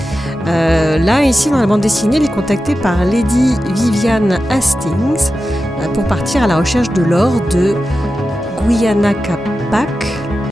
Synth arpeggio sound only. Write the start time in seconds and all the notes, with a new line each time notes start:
0.11 C#2
0.26 C#3
0.40 F#2
0.54 B2
0.68 C#2
0.82 C#3
0.96 C#2
1.11 G#2
1.25 C#2
1.39 C#3
1.53 F#2
1.67 B2
1.81 C#2
1.95 C#3
2.09 C#2
2.24 G#2
2.38 C#2
2.52 C#3
2.66 F#2
2.80 B2
2.95 C#2
3.08 C#3
3.22 C#2
3.37 G#2
3.51 C#2
3.65 C#3
3.79 F#2
3.94 B2
4.08 C#2
4.22 C#3
4.36 C#2
4.50 G#2
4.64 C#2
4.79 C#3
4.92 F#2
5.06 B2
5.21 C#2
5.35 C#3
5.49 C#2
5.63 G#2
5.77 C#2
5.91 C#3
6.06 F#2
6.20 B2
6.34 C#2
6.48 C#3
6.63 C#2
6.77 G#2
6.91 C#2
7.05 C#3
7.19 F#2
7.33 B2
7.47 C#2
7.61 C#3
7.75 C#3
7.90 C#2
8.04 G#3
8.18 G#2
8.32 G#2
8.46 C#3
8.60 C#2
8.75 C#3
8.89 C#2
9.03 G#2
9.17 C#2
9.32 C#3
9.46 G#3
9.60 B2
9.74 C#2
9.88 C#3
10.02 C#2
10.16 G#2
10.30 C#2
10.44 C#3